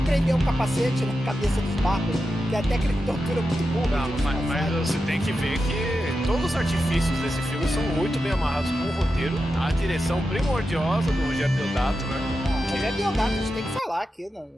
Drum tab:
CC |----------------|----------------|x---------------|----------------|
HH |x---x---x---x---|x---x---x---x---|----------------|----------------|
SD |----o--o----o---|----o-------o---|------------o---|------------o---|
T1 |----------------|--------------o-|----------------|----------------|
T2 |----------------|----------------|-------oo-------|-------oo-------|
FT |----------------|---------------o|o---o-o---o--o--|o---o-o---o--o--|
BD |o-o-----o-o----o|o-----o-o-------|o---o---o---o---|o---o---o---o---|

CC |----------------|
HH |----------------|
SD |------------o---|
T1 |----------------|
T2 |-------oo-------|
FT |o---o-o---o--o--|
BD |o---o---o---o---|